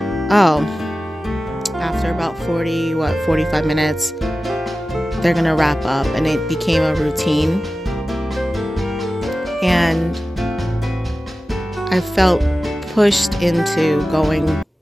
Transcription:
Already playing: A#3 C#4 E4 G4
0.11 C2
0.36 E4
0.55 F2 F3 A3 D#4 G4
0.61 G4
0.79 A3 D#4 G4
1.24 C2 A3 D#4 G4 A4
1.47 C2 C3
1.74 F4
1.92 C2 A3 D#4 G4
2.20 G4
2.38 A#1 A#3 D4 C5
2.42 A#4
3.06 F2 D4 A4 C5
3.11 C5
3.30 G1 F3
3.53 C#4 F4 A#4
3.57 A#4
3.75 F#1
4.21 A1 A3 E4 F4 C5, kick, snare
4.43 E4 F4 C5, snare
4.49 G4
4.66 cross-stick, snare
4.75 F4
4.88 C2 F4 C5, kick, snare
4.94 A4
5.11 C2 A3, kick, snare
5.19 F4
5.34 cross-stick, snare
5.57 C2 E4 F4 C5, snare
5.63 G4
5.80 kick, snare
6.02 A#1 A#3 D4 A4 C5, kick, cross-stick, snare
6.25 A#4, snare
6.49 snare
6.55 A4
6.72 F2 D4 A4 C5, kick, snare
6.94 F2 F3, kick, cross-stick, snare
6.99 A4
7.18 D4 C5, snare
7.39 F2, snare
7.46 A#4
7.63 kick, cross-stick, snare
7.85 C2 C3 A#3 E4 G4, kick, snare
8.08 A#3 E4 G4, snare
8.31 cross-stick, snare
8.36 C5
8.53 G2 A#3 E4 G4 A4, kick, snare
8.76 G2 G3, kick, snare
8.81 A#4
8.99 cross-stick, snare
9.03 A4
9.22 D#2 A#3 C#4 F#4, snare
9.28 C5
9.45 D5, kick, snare
9.67 D2 D3 A3 C4 F4, kick, cross-stick, snare
9.90 snare
10.13 snare
10.36 A1 A3 C4 F4, kick, snare
10.58 A1 A2, kick, cross-stick, snare
10.82 C4 F#4 B4, snare
11.04 D2, snare
11.26 kick, cross-stick, snare
11.49 G1 G3 B3 F#4 A4, kick, snare
11.72 snare
11.76 F#4
11.94 cross-stick, snare
12.00 E4
12.17 D2 B3 F#4 A4, kick, snare
12.22 D4
12.40 D2 D3, kick, snare
12.62 D2 B3 F#4 A4, cross-stick, snare
12.86 snare
13.09 G3 C#4 F#4, kick, snare
13.31 A1 A2, kick, cross-stick, snare
13.54 G4, snare
13.77 G3 C#4 F#4, snare
13.82 F#4
13.99 E2, kick, snare
14.04 E4
14.23 E2 E3, kick, cross-stick, snare
14.45 E2 G3 C#4 F#4, snare

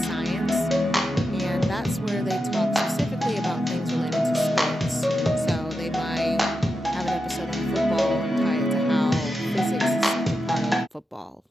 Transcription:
Already playing: C#2 C#3 E3 G#3 B3
0.03 closed hi-hat
0.26 closed hi-hat
0.49 E5, closed hi-hat
0.71 C#5, closed hi-hat
0.94 clap, closed hi-hat
1.17 C#2, kick, closed hi-hat
1.40 closed hi-hat
1.63 C#2, kick, closed hi-hat
1.85 E1 D#3, kick, closed hi-hat
2.08 closed hi-hat
2.30 F#5, closed hi-hat
2.53 E5, closed hi-hat
2.76 clap, closed hi-hat
2.99 E1, kick, closed hi-hat
3.21 G#5, closed hi-hat
3.29 closed hi-hat
3.36 closed hi-hat
3.44 F#5, closed hi-hat
3.67 F#4, closed hi-hat
3.89 closed hi-hat
4.12 E5, closed hi-hat
4.35 D#5, open hi-hat
4.58 clap, closed hi-hat
4.81 E1, kick, closed hi-hat
5.03 C#5, closed hi-hat
5.11 F#1, closed hi-hat
5.18 closed hi-hat
5.26 E1 D#5, kick, closed hi-hat
5.48 C#2 C#3 G#3 B3 E4, kick, closed hi-hat
5.71 closed hi-hat
5.94 F#5, closed hi-hat
6.17 E5, closed hi-hat
6.40 clap, closed hi-hat
6.63 C#2, kick, closed hi-hat
6.85 G#5, closed hi-hat
6.93 closed hi-hat
7.00 closed hi-hat
7.08 F#5, closed hi-hat
7.30 closed hi-hat
7.53 closed hi-hat
7.76 E5, closed hi-hat
7.98 C#5, closed hi-hat
9.12 E1 E3 G#3 B3 E4, kick, closed hi-hat, crash
9.35 closed hi-hat
9.58 F#5, closed hi-hat
9.80 E5, cross-stick, closed hi-hat
10.03 clap, closed hi-hat
10.26 E1, kick, closed hi-hat
10.49 G#5, closed hi-hat
10.56 closed hi-hat
10.64 closed hi-hat
10.72 F#5, cross-stick, closed hi-hat

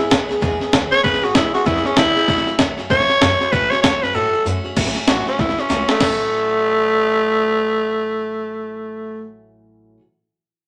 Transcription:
Already playing: G#4
0.00 G#1 B3
0.10 B1 G#3 B3 C#4 G#4, kick, snare, hi-hat pedal
0.29 C#2 B3 C#4 G#4, snare
0.41 E2 E3 G#3 B3 C#4 G#4, kick, snare
0.60 B3 C#4 G#4, muted upright bass stroke, snare
0.72 D2 G#3 B3 C#4 G#4, kick, snare, hi-hat pedal
0.91 B3 C#4 G#4 C#5, muted upright bass stroke, snare
1.03 E1 E3 G#3 B3 C#4 G#4 B4, kick, snare
1.14 snare
1.22 G#1 B3 C#4 F#4 G#4, snare
1.34 B1 G#3 B3 C#4 E4 G#4, kick, snare, hi-hat pedal
1.53 C#2 B3 C#4 F#4 G#4, snare
1.65 E2 E3 G#3 B3 C#4 E4 G#4, kick, snare
1.76 snare
1.84 B3 C#4 G#4, snare
1.96 D2 G#3 B3 C#4 E4 G#4, kick, snare, hi-hat pedal
2.15 B3 C#4 G#4, muted upright bass stroke, snare
2.28 A1 A2 E3 F#3 A3 C#4 F#4, kick, snare
2.37 snare
2.47 C#2 F#3 A3 C#4 F#4, snare
2.59 E2 F#3 A3 C#4 F#4, kick, snare, hi-hat pedal
2.78 F#2 F#3 A3 C#4 F#4, snare
2.90 A2 E3 F#3 A3 C#4 F#4 C#5, kick, snare
3.00 snare
3.09 F#3 A3 C#4 F#4, muted upright bass stroke, snare
3.20 F#2 F#3 A3 C#4 F#4, kick, snare, hi-hat pedal
3.40 F#3 A3 C#4 F#4, snare
3.52 A1 A2 E3 F#3 A3 C#4 F#4 B4, kick, snare
3.70 C#2 F#3 A3 C#4 F#4 C#5, snare
3.82 E2 F#3 A3 C#4 F#4 C#5, kick, snare, hi-hat pedal
4.02 F#2 F#3 A3 C#4 F#4 B4, snare
4.14 A2 E3 F#3 A3 C#4 F#4 A4
4.33 F#3 A3 C#4 F#4, muted upright bass stroke
4.45 F#2 F#3 A3 C#4 F#4, hi-hat pedal
4.64 F#3 A3 C#4 F#4, muted upright bass stroke
4.76 A1 A2 E3 F#3 A3 C#4 F#4, kick, snare, crash
4.87 snare
4.95 F#3 A3 C#4 F#4, muted upright bass stroke, snare
5.07 A1 A2 E3 F#3 A3 C#4 F#4, snare, hi-hat pedal
5.26 F#3 A3 C#4 F#4, muted upright bass stroke, snare
5.38 C#2 F#3 A3 C#4 E4 F#4, kick, snare
5.49 snare
5.57 F#3 A3 C#4 F#4, snare
5.69 C#2 A2 E3 F#3 A3 C#4 F#4, snare, hi-hat pedal
5.88 F#3 A3 C#4 F#4, muted upright bass stroke, snare
5.97 A2 E3, snare, crash
6.01 A1 F#3 A3, kick
6.05 A3 C#4
6.10 F#4

